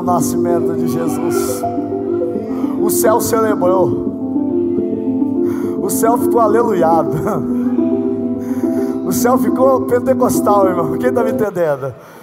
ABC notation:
X:1
M:4/4
L:1/16
Q:1/4=105
K:Ddor
V:1 name="Felt piano"
B, D F G G B, B, D F G B f D G F B | A, C D F F A, A, C D F F A, A, C D F | F A, A, C D F F A, A, C D F F A, A, C | E G G B, B, C E G G B, B, C E G G B, |
B, C E G G B, B, C E G E G B, G c B, |]